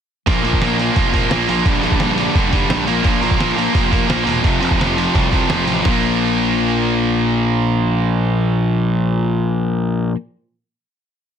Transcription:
0.27 A#1 A#2 F3 A#3, kick, open hi-hat
0.44 A#1 A#2 F3 A#3, open hi-hat
0.53 kick
0.62 A#1 A#2 F3 A#3, snare, open hi-hat
0.79 A#2 F3 A#3, open hi-hat
0.95 F1 A#2 F3 A#3, kick, open hi-hat
1.13 A#2 F3 A#3, kick, open hi-hat
1.31 A#1 A#2 F3 A#3, snare, open hi-hat
1.48 A#1 A#2 F3 A#3, open hi-hat
1.65 A#1 G2 D3 G3, kick, open hi-hat
1.81 A#1 G2 D3, open hi-hat
1.85 G3
1.92 kick
1.99 A#1 G2 D3, snare, open hi-hat
2.03 G3
2.18 G2 D3 G3, open hi-hat
2.35 F1 G2 D3 G3, kick, open hi-hat
2.53 G2 D3 G3, kick, open hi-hat
2.69 A#1 G2 D3 G3, snare, open hi-hat
2.86 A#1 A#2 F3 A#3, open hi-hat
3.04 A#1 A#2 F3 A#3, kick, open hi-hat
3.22 A#1 A#2 F3 A#3, open hi-hat
3.31 kick
3.39 A#1 A#2 F3 A#3, snare, open hi-hat
3.58 A#2 F3 A#3, open hi-hat
3.74 F1 A#2 F3 A#3, kick, open hi-hat
3.91 A#2 F3 A#3, kick, open hi-hat
4.09 A#1 A#2 F3 A#3, snare, open hi-hat
4.26 E1 A#2 F3 A#3, open hi-hat
4.43 F1 F2 C3 F3, kick, open hi-hat
4.61 F1 F2 C3 F3, open hi-hat
4.71 kick
4.78 F1 F2 C3 F3, snare, open hi-hat
4.98 F2 C3 F3, open hi-hat
5.14 C2 F2 C3 F3, kick, open hi-hat
5.32 F2 C3 F3, kick, open hi-hat
5.49 F1 F2 C3 F3, snare, open hi-hat
5.67 A1 F2 C3 F3, open hi-hat
5.84 A#1 A#2 F3 A#3, kick, snare, open hi-hat

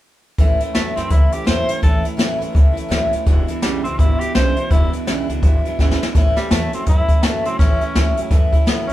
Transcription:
0.38 A1 A2 E3 A3 C#4 E4, kick, closed hi-hat
0.60 A2 E3 A3 C#4 E4, muted upright bass stroke, closed hi-hat
0.74 E2 A2 E3 F#3 A3 C#4 E4, snare, closed hi-hat
0.96 F#2 A2 E3 A3 C4 C#4 E4, snare, closed hi-hat
1.09 C#2 A2 E3 A3 C#4 E4, kick, closed hi-hat
1.31 A2 E3 A3 C#4 E4 G4, muted upright bass stroke, closed hi-hat
1.45 E2 A2 E3 F#3 A3 C#4 E4 C5, snare, closed hi-hat
1.68 A2 E3 A3 C#4 E4, muted upright bass stroke, closed hi-hat
1.81 A1 A2 E3 A3 C#4 E4 A4, kick, closed hi-hat
2.04 A2 E3 A3 C#4 E4, muted upright bass stroke, closed hi-hat
2.17 E2 A2 E3 F#3 A3 C#4 E4, snare, closed hi-hat
2.38 F#2 A2 E3 A3 C#4 E4, closed hi-hat
2.52 C#2 A2 E3 A3 C#4 E4, kick, closed hi-hat
2.57 E3
2.73 A3 C#4 E4, closed hi-hat
2.77 A2 E3
2.89 D2 A2 E3 A3 C#4 E4, kick, snare, closed hi-hat
2.93 F#3
3.11 A2 A3 C#4 E4, muted upright bass stroke, closed hi-hat
3.15 E3
3.26 E1 E2 B2 E3 G#3 D4 E4, kick, closed hi-hat
3.47 E2 B2 E3 G#3 D4 E4, closed hi-hat
3.62 B1 E2 B2 C#3 E3 G3 G#3 D4 E4, snare, closed hi-hat
3.84 C#2 E2 B2 E3 G#3 C4 D4 E4, closed hi-hat
3.98 G#1 E2 B2 E3 G#3 D4 E4, kick, closed hi-hat
4.19 E2 B2 G#3 D4 E4 G4, closed hi-hat
4.24 E3
4.34 B1 E2 B2 C#3 E3 G#3 D4 E4 C5, snare, closed hi-hat
4.56 E2 B2 E3 G#3 D4 E4, muted upright bass stroke, closed hi-hat
4.71 E1 E2 B2 E3 G#3 D4 E4, kick, closed hi-hat
4.92 E2 B2 E3 G#3 D4 E4, muted upright bass stroke, closed hi-hat
5.07 B1 E2 B2 C#3 E3 G#3 D4 E4, snare, closed hi-hat
5.29 C#2 E2 B2 E3 G#3 D4 E4, closed hi-hat
5.42 G#1 E2 B2 E3 G#3 D4, kick, closed hi-hat
5.46 E4
5.64 E2 B2 G#3 D4 E4, muted upright bass stroke, closed hi-hat
5.69 E3
5.79 G#1 E2 B2 C#3 E3 G#3 D4 E4, kick, snare
5.91 snare
6.01 E2 B2 E3 G#3 D4 E4, snare
6.14 A1 A2 E3 A3 C#4 E4, kick, snare, closed hi-hat
6.36 A2 E3 G3 C#4 E4, muted upright bass stroke, snare, closed hi-hat
6.41 A3
6.51 E2 A2 E3 F#3 A3 C#4 E4, snare, closed hi-hat
6.73 A2 F#3 C4 C#4 E4, muted upright bass stroke, closed hi-hat
6.77 A3
6.86 F#2 A2 E3 A3 E4, kick, closed hi-hat
6.91 C#4 E4
7.08 A2 E3 E4, kick, closed hi-hat
7.13 A3 C#4
7.23 F#2 A2 E3 F#3 A3, snare, closed hi-hat
7.27 C#4 E4
7.45 C#2 A2 F#3 C4 C#4 E4, closed hi-hat
7.49 A3
7.59 A1 A2 E3 A3 C#4 E4, kick, snare, closed hi-hat
7.81 A2 E3 A3 C#4 E4, closed hi-hat
7.95 D2 A2 E3 F#3 A3 C#4 E4, snare, closed hi-hat
8.16 A2 F#3 C#4 E4, closed hi-hat
8.21 A3
8.30 F#2 A2 E3 A3 C#4 E4, kick, snare, closed hi-hat
8.52 A2 E3 A3 C#4 E4, muted upright bass stroke, kick, closed hi-hat
8.66 A2 E3 F#3 A3 B3 C#4 E4, snare, closed hi-hat
8.87 D#2 A2 F#3 C#4 E4, closed hi-hat

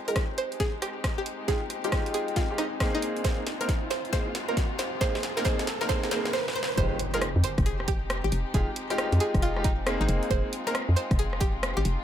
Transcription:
Already playing: G#3 C4 D#4 G4, riser
0.08 G#3 D#4 F4 G#4 A#4, closed hi-hat
0.16 kick, cross-stick, snare, closed hi-hat
0.38 C5, open hi-hat
0.52 closed hi-hat
0.60 G#4, kick, snare, closed hi-hat
0.82 G4, cross-stick, open hi-hat
1.04 kick, cross-stick, snare, closed hi-hat
1.18 G4
1.26 open hi-hat
1.48 G#3 D#4 F4 G4 G#4, kick, snare, closed hi-hat
1.70 cross-stick, open hi-hat
1.84 G#3 D#4 F4 G4, cross-stick, closed hi-hat
1.92 kick, cross-stick, snare, closed hi-hat
2.06 open hi-hat
2.14 G#4, open hi-hat
2.28 closed hi-hat
2.36 F4, kick, snare, closed hi-hat
2.51 G#3 D#4 F4 G4
2.58 D#4, cross-stick, open hi-hat
2.80 A#3 C4 D#4 G#4, kick, cross-stick, snare, closed hi-hat
2.95 D#4
3.02 F4, open hi-hat
3.17 closed hi-hat
3.24 A#3 C4 D#4 G#4 C5, kick, snare, closed hi-hat
3.47 snare, open hi-hat
3.61 A#3 C4 D#4 A#4, closed hi-hat
3.69 kick, snare, closed hi-hat
3.90 C5, snare, open hi-hat
4.05 closed hi-hat
4.13 A#3 C4 D#4 G#4 C5, kick, snare, closed hi-hat
4.35 snare, open hi-hat
4.48 A#3 C4 D#4 A#4
4.57 kick, snare, closed hi-hat
4.79 C5, snare, open hi-hat
5.01 A#3 C4 D#4 G#4 C5, kick, snare, closed hi-hat
5.15 snare
5.23 snare, open hi-hat
5.37 A#3 C4 D#4 A#4, snare, closed hi-hat
5.45 A#3 C4 D#4 G#4 C5, kick, snare, closed hi-hat
5.59 snare, open hi-hat
5.67 snare, open hi-hat
5.81 A#3 C4 D#4 A#4, snare, closed hi-hat
5.89 A#3 C4 D#4 G#4 C5, kick, snare, closed hi-hat
6.03 snare
6.11 A#3 C4 D#4 G#4 C5, snare, open hi-hat
6.25 snare
6.33 C5, snare
6.48 snare
6.55 C5
6.63 snare
6.78 F1 G#3 C4 D#4 F4 G4 C5, kick, closed hi-hat, impact
6.99 open hi-hat
7.14 G#3 D#4 F4 G#4 A#4, cross-stick, closed hi-hat
7.22 cross-stick, closed hi-hat
7.36 F2
7.44 C5, open hi-hat
7.58 F1, kick, cross-stick, closed hi-hat
7.66 G#4, closed hi-hat
7.80 cross-stick
7.88 G4, kick, open hi-hat
8.10 cross-stick, closed hi-hat
8.24 G#1 G4
8.32 F1, open hi-hat
8.54 F1 G#3 D#4 F4 G4 G#4, kick, closed hi-hat
8.76 open hi-hat
8.90 G#3 D#4 F4 G4, cross-stick, closed hi-hat
8.98 cross-stick, closed hi-hat
9.12 F2, open hi-hat
9.20 G#4, open hi-hat
9.34 F1, kick, cross-stick, closed hi-hat
9.42 F4, closed hi-hat
9.56 G#3 D#4 F4 G4, cross-stick
9.64 D#4, kick, open hi-hat
9.86 A#3 C4 D#4 G#4, cross-stick, closed hi-hat
10.01 G#1 D#4
10.09 F1 F4, open hi-hat
10.23 closed hi-hat
10.31 F1 A#3 C4 D#4 G#4 C5, kick, closed hi-hat
10.53 open hi-hat
10.67 A#3 C4 D#4 A#4, cross-stick, closed hi-hat
10.75 cross-stick, closed hi-hat
10.89 F2
10.96 C5, open hi-hat
11.11 F1, kick, cross-stick, closed hi-hat
11.19 G#4, closed hi-hat
11.33 cross-stick
11.40 G4, kick, open hi-hat
11.63 cross-stick, closed hi-hat
11.77 G#1 G4
11.85 F1, open hi-hat

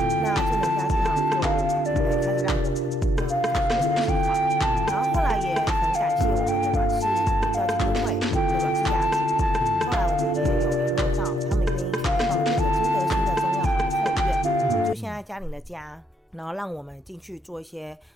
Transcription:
Already playing: D3 C4 E4 F4 A4 G5
0.10 shaker
0.26 shaker
0.37 A5, kick, clap, shaker
0.52 shaker
0.63 cross-stick, shaker
0.79 shaker
0.90 A5, kick, shaker
1.05 cross-stick, shaker
1.16 D3 C4 D4 F4 G4, shaker
1.32 cross-stick, shaker
1.43 F5, kick, clap, shaker
1.59 shaker
1.69 shaker
1.85 D5, shaker
1.94 C3 D4 E4, kick, shaker
1.98 G4 A#4
2.03 F4
2.11 shaker
2.22 shaker
2.38 shaker
2.49 kick, clap, shaker
2.65 shaker
2.76 shaker
2.91 shaker
3.02 kick, shaker
3.18 cross-stick, shaker
3.29 F5, shaker
3.44 cross-stick, shaker
3.55 kick, clap, shaker
3.70 cross-stick, snare, shaker
3.79 D3 C4 E4, shaker
3.84 F4 G#4
3.92 A4
3.97 snare, shaker
4.08 G5, kick, shaker
4.24 shaker
4.35 shaker
4.50 shaker
4.61 A5, kick, clap, shaker
4.77 shaker
4.88 G5, cross-stick, shaker
5.04 shaker
5.14 G5, kick, shaker
5.30 cross-stick, shaker
5.41 G5, shaker
5.56 cross-stick, shaker
5.67 A5, kick, clap, shaker
5.83 shaker
5.94 F5, shaker
6.10 shaker
6.19 G2 A#3 D4, kick, shaker
6.23 F4 A4
6.36 shaker
6.47 G5, shaker
6.63 shaker
6.74 F5, kick, shaker
6.89 shaker
7.01 A5, shaker
7.16 shaker
7.27 kick, shaker
7.42 cross-stick, shaker
7.53 F5, shaker
7.69 cross-stick, shaker
7.79 G2 A#3 D4 F4 G4, kick, clap, shaker
7.89 A4
7.95 snare, shaker
8.07 shaker
8.22 snare, shaker
8.31 D3 C4 E4 G5, kick, shaker
8.35 F4 A4
8.49 shaker
8.60 shaker
8.75 shaker
8.86 A5, kick, clap, shaker
9.02 shaker
9.12 cross-stick, shaker
9.28 shaker
9.39 A5, kick, shaker
9.54 cross-stick, shaker
9.66 shaker
9.81 cross-stick, shaker
9.92 F5, kick, clap, shaker
10.08 shaker
10.18 D3 C4 E4 F4 A4, shaker
10.34 D5, shaker
10.43 C3 D4 F4, kick, shaker
10.48 G4 A#4
10.61 shaker
10.72 shaker
10.87 shaker
10.98 kick, clap, shaker
11.14 shaker
11.25 shaker
11.41 shaker
11.51 kick, shaker
11.67 cross-stick, shaker
11.78 shaker
11.94 cross-stick, shaker
12.05 F5, kick, clap, shaker
12.20 cross-stick, snare, shaker
12.29 D3 C4 E4, shaker
12.34 F4 A4
12.46 snare, shaker
12.58 A5, kick, shaker
12.73 shaker
12.84 shaker
13.00 shaker
13.11 A5, kick, clap, shaker
13.26 shaker
13.37 cross-stick, shaker
13.53 shaker
13.64 G5, kick, shaker
13.79 cross-stick, shaker
13.91 G5, shaker
14.06 cross-stick, shaker
14.17 G5, kick, clap, shaker
14.33 shaker
14.43 D3 C4 E4 F4 G4 F5, shaker
14.59 shaker
14.68 G2 A#3 D4, shaker
14.73 F4 A4
14.86 shaker

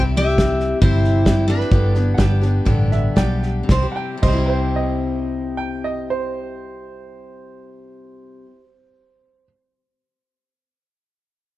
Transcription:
Already playing: C2 C3 G3 C4 E4 G4
0.16 C4 E4 G4 E5, snare
0.38 G3 C4 E4 G4, kick, snare, hi-hat pedal
0.60 snare
0.82 G1 C3 G3 C4 E4 G4 C5, kick, snare
1.04 snare
1.25 G3 C4 E4 G4, kick, snare, hi-hat pedal
1.48 C4 D4 E4 G4 B4, snare
1.60 snare
1.71 G1 G2 D3 G3 B3 D4 G4, kick, snare
1.95 G3 B3 D4 G4, snare
2.14 G1 G3 F#5, kick
2.18 B3 D4 G4 G5, snare, hi-hat pedal
2.41 G3 B3 D4 G4, snare
2.65 A1 G2 D3 G3 B3 D4 G4, kick, snare
2.91 E5, snare
3.16 B1 G3 B3 D4 G4 D5 G5, kick, snare, hi-hat pedal
3.43 snare
3.63 C3
3.69 C2 G3 C5, kick, snare
3.74 C4
3.78 E4
3.83 G4
3.92 F#5
3.96 G5
4.17 C3
4.22 C2 G3 C5 D#5, kick, crash
4.28 C4
4.33 E4 G4
4.46 B4 C5
4.76 D#5
5.57 G5
5.84 D#5
6.10 C5

